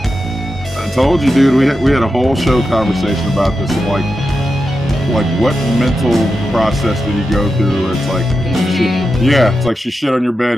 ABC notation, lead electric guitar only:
X:1
M:4/4
L:1/16
Q:"Swing" 1/4=99
K:C#m
V:1 name="Lead electric guitar"
f4 e2 e8 z2 | f4 e4 g3 g3 f2 | e12- e2 z2 | c4 e4 f2 e2 c4 |]